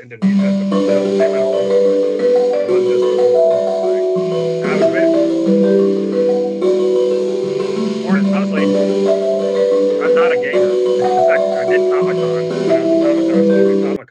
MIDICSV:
0, 0, Header, 1, 3, 480
1, 0, Start_track
1, 0, Key_signature, 1, "major"
1, 0, Tempo, 327690
1, 324, Time_signature, 12, 3, 24, 8
1, 20453, End_track
2, 0, Start_track
2, 0, Title_t, "Kalimba"
2, 0, Program_c, 0, 108
2, 322, Note_on_c, 0, 55, 69
2, 572, Note_on_c, 0, 74, 59
2, 804, Note_off_c, 0, 55, 0
2, 1046, Note_on_c, 0, 71, 65
2, 1053, Note_on_c, 0, 62, 77
2, 1285, Note_on_c, 0, 67, 55
2, 1289, Note_off_c, 0, 74, 0
2, 1516, Note_off_c, 0, 67, 0
2, 1530, Note_off_c, 0, 62, 0
2, 1534, Note_on_c, 0, 67, 68
2, 1767, Note_off_c, 0, 71, 0
2, 1775, Note_on_c, 0, 74, 65
2, 2002, Note_on_c, 0, 72, 59
2, 2011, Note_off_c, 0, 67, 0
2, 2252, Note_on_c, 0, 71, 67
2, 2472, Note_off_c, 0, 74, 0
2, 2490, Note_on_c, 0, 74, 67
2, 2719, Note_on_c, 0, 62, 71
2, 2726, Note_off_c, 0, 72, 0
2, 2731, Note_off_c, 0, 71, 0
2, 3204, Note_off_c, 0, 62, 0
2, 3210, Note_off_c, 0, 74, 0
2, 3210, Note_on_c, 0, 59, 69
2, 3449, Note_on_c, 0, 78, 61
2, 3690, Note_off_c, 0, 59, 0
2, 3933, Note_on_c, 0, 66, 77
2, 4170, Note_off_c, 0, 78, 0
2, 4189, Note_on_c, 0, 71, 61
2, 4404, Note_off_c, 0, 71, 0
2, 4412, Note_off_c, 0, 66, 0
2, 4421, Note_on_c, 0, 71, 73
2, 4663, Note_on_c, 0, 78, 60
2, 4896, Note_off_c, 0, 71, 0
2, 4901, Note_on_c, 0, 76, 57
2, 5133, Note_on_c, 0, 74, 75
2, 5359, Note_off_c, 0, 78, 0
2, 5377, Note_on_c, 0, 78, 65
2, 5607, Note_on_c, 0, 66, 64
2, 5612, Note_off_c, 0, 74, 0
2, 5616, Note_off_c, 0, 76, 0
2, 6084, Note_on_c, 0, 52, 68
2, 6089, Note_off_c, 0, 66, 0
2, 6094, Note_off_c, 0, 78, 0
2, 6323, Note_on_c, 0, 71, 60
2, 6567, Note_off_c, 0, 52, 0
2, 6798, Note_on_c, 0, 67, 66
2, 6799, Note_on_c, 0, 59, 81
2, 7040, Note_on_c, 0, 64, 55
2, 7046, Note_off_c, 0, 71, 0
2, 7268, Note_off_c, 0, 64, 0
2, 7285, Note_off_c, 0, 59, 0
2, 7285, Note_on_c, 0, 64, 69
2, 7519, Note_on_c, 0, 74, 66
2, 7524, Note_off_c, 0, 67, 0
2, 7528, Note_off_c, 0, 64, 0
2, 7758, Note_on_c, 0, 72, 61
2, 7997, Note_on_c, 0, 55, 77
2, 8232, Note_off_c, 0, 74, 0
2, 8249, Note_on_c, 0, 74, 65
2, 8483, Note_off_c, 0, 55, 0
2, 8483, Note_on_c, 0, 62, 67
2, 8484, Note_off_c, 0, 72, 0
2, 8966, Note_off_c, 0, 62, 0
2, 8966, Note_on_c, 0, 59, 69
2, 8969, Note_off_c, 0, 74, 0
2, 9213, Note_on_c, 0, 78, 54
2, 9447, Note_off_c, 0, 59, 0
2, 9690, Note_on_c, 0, 66, 80
2, 9698, Note_on_c, 0, 74, 64
2, 9930, Note_off_c, 0, 78, 0
2, 9947, Note_on_c, 0, 71, 54
2, 10169, Note_off_c, 0, 66, 0
2, 10172, Note_off_c, 0, 71, 0
2, 10189, Note_on_c, 0, 71, 69
2, 10411, Note_on_c, 0, 69, 59
2, 10412, Note_off_c, 0, 74, 0
2, 10418, Note_off_c, 0, 71, 0
2, 10662, Note_on_c, 0, 67, 53
2, 10886, Note_on_c, 0, 50, 71
2, 11108, Note_off_c, 0, 69, 0
2, 11125, Note_on_c, 0, 69, 68
2, 11366, Note_off_c, 0, 50, 0
2, 11367, Note_on_c, 0, 57, 67
2, 11374, Note_off_c, 0, 67, 0
2, 11845, Note_on_c, 0, 55, 68
2, 11846, Note_off_c, 0, 69, 0
2, 11847, Note_off_c, 0, 57, 0
2, 12076, Note_on_c, 0, 74, 54
2, 12325, Note_off_c, 0, 55, 0
2, 12556, Note_on_c, 0, 62, 75
2, 12558, Note_on_c, 0, 71, 64
2, 12800, Note_off_c, 0, 74, 0
2, 12803, Note_on_c, 0, 67, 58
2, 13010, Note_off_c, 0, 67, 0
2, 13028, Note_on_c, 0, 67, 69
2, 13040, Note_off_c, 0, 62, 0
2, 13268, Note_on_c, 0, 74, 64
2, 13281, Note_off_c, 0, 71, 0
2, 13506, Note_on_c, 0, 72, 59
2, 13516, Note_off_c, 0, 67, 0
2, 13757, Note_on_c, 0, 71, 72
2, 13969, Note_off_c, 0, 74, 0
2, 13987, Note_on_c, 0, 74, 65
2, 14230, Note_on_c, 0, 62, 71
2, 14235, Note_off_c, 0, 72, 0
2, 14240, Note_off_c, 0, 71, 0
2, 14715, Note_off_c, 0, 74, 0
2, 14717, Note_off_c, 0, 62, 0
2, 14722, Note_on_c, 0, 59, 69
2, 14956, Note_on_c, 0, 78, 54
2, 15202, Note_off_c, 0, 59, 0
2, 15425, Note_on_c, 0, 74, 66
2, 15426, Note_on_c, 0, 66, 74
2, 15666, Note_on_c, 0, 71, 55
2, 15680, Note_off_c, 0, 78, 0
2, 15887, Note_off_c, 0, 71, 0
2, 15904, Note_on_c, 0, 71, 76
2, 15914, Note_off_c, 0, 66, 0
2, 16139, Note_on_c, 0, 78, 64
2, 16154, Note_off_c, 0, 74, 0
2, 16381, Note_on_c, 0, 76, 56
2, 16393, Note_off_c, 0, 71, 0
2, 16636, Note_on_c, 0, 74, 76
2, 16855, Note_off_c, 0, 78, 0
2, 16873, Note_on_c, 0, 78, 66
2, 17105, Note_on_c, 0, 66, 71
2, 17112, Note_off_c, 0, 76, 0
2, 17119, Note_off_c, 0, 74, 0
2, 17593, Note_off_c, 0, 66, 0
2, 17593, Note_on_c, 0, 52, 72
2, 17598, Note_off_c, 0, 78, 0
2, 17833, Note_on_c, 0, 71, 58
2, 18078, Note_off_c, 0, 52, 0
2, 18314, Note_on_c, 0, 67, 63
2, 18317, Note_on_c, 0, 59, 77
2, 18557, Note_off_c, 0, 71, 0
2, 18560, Note_on_c, 0, 64, 58
2, 18800, Note_off_c, 0, 59, 0
2, 18800, Note_off_c, 0, 64, 0
2, 18818, Note_on_c, 0, 64, 77
2, 19038, Note_off_c, 0, 67, 0
2, 19050, Note_off_c, 0, 64, 0
2, 19055, Note_on_c, 0, 74, 64
2, 19292, Note_on_c, 0, 72, 61
2, 19534, Note_on_c, 0, 55, 74
2, 19750, Note_off_c, 0, 74, 0
2, 19767, Note_on_c, 0, 74, 65
2, 20000, Note_on_c, 0, 62, 71
2, 20007, Note_off_c, 0, 72, 0
2, 20008, Note_off_c, 0, 55, 0
2, 20453, Note_off_c, 0, 62, 0
2, 20453, Note_off_c, 0, 74, 0
2, 20453, End_track
3, 0, Start_track
3, 0, Title_t, "Marimba"
3, 0, Program_c, 1, 12
3, 1302, Note_on_c, 1, 74, 89
3, 1757, Note_on_c, 1, 76, 88
3, 1789, Note_off_c, 1, 74, 0
3, 2236, Note_on_c, 1, 74, 78
3, 2257, Note_off_c, 1, 76, 0
3, 2490, Note_off_c, 1, 74, 0
3, 2498, Note_on_c, 1, 71, 85
3, 2974, Note_on_c, 1, 69, 68
3, 2988, Note_off_c, 1, 71, 0
3, 3212, Note_on_c, 1, 71, 83
3, 3219, Note_off_c, 1, 69, 0
3, 3705, Note_off_c, 1, 71, 0
3, 3711, Note_on_c, 1, 74, 83
3, 4437, Note_on_c, 1, 69, 72
3, 4442, Note_off_c, 1, 74, 0
3, 4666, Note_on_c, 1, 71, 76
3, 4670, Note_off_c, 1, 69, 0
3, 5800, Note_off_c, 1, 71, 0
3, 7056, Note_on_c, 1, 76, 95
3, 7525, Note_on_c, 1, 74, 90
3, 7547, Note_off_c, 1, 76, 0
3, 8020, Note_on_c, 1, 71, 77
3, 8022, Note_off_c, 1, 74, 0
3, 8238, Note_off_c, 1, 71, 0
3, 8254, Note_on_c, 1, 67, 82
3, 8743, Note_on_c, 1, 69, 73
3, 8746, Note_off_c, 1, 67, 0
3, 8980, Note_on_c, 1, 71, 75
3, 8983, Note_off_c, 1, 69, 0
3, 9875, Note_off_c, 1, 71, 0
3, 12812, Note_on_c, 1, 74, 77
3, 13299, Note_on_c, 1, 76, 81
3, 13303, Note_off_c, 1, 74, 0
3, 13786, Note_off_c, 1, 76, 0
3, 13792, Note_on_c, 1, 74, 70
3, 14010, Note_on_c, 1, 71, 81
3, 14025, Note_off_c, 1, 74, 0
3, 14453, Note_off_c, 1, 71, 0
3, 14507, Note_on_c, 1, 69, 71
3, 14718, Note_on_c, 1, 71, 85
3, 14742, Note_off_c, 1, 69, 0
3, 15389, Note_off_c, 1, 71, 0
3, 15450, Note_on_c, 1, 74, 87
3, 15893, Note_off_c, 1, 74, 0
3, 16173, Note_on_c, 1, 78, 93
3, 17309, Note_off_c, 1, 78, 0
3, 18603, Note_on_c, 1, 76, 89
3, 19076, Note_off_c, 1, 76, 0
3, 19076, Note_on_c, 1, 74, 90
3, 19538, Note_on_c, 1, 71, 80
3, 19553, Note_off_c, 1, 74, 0
3, 19643, Note_off_c, 1, 71, 0
3, 19770, Note_on_c, 1, 67, 83
3, 20259, Note_on_c, 1, 69, 73
3, 20260, Note_off_c, 1, 67, 0
3, 20363, Note_off_c, 1, 69, 0
3, 20453, End_track
0, 0, End_of_file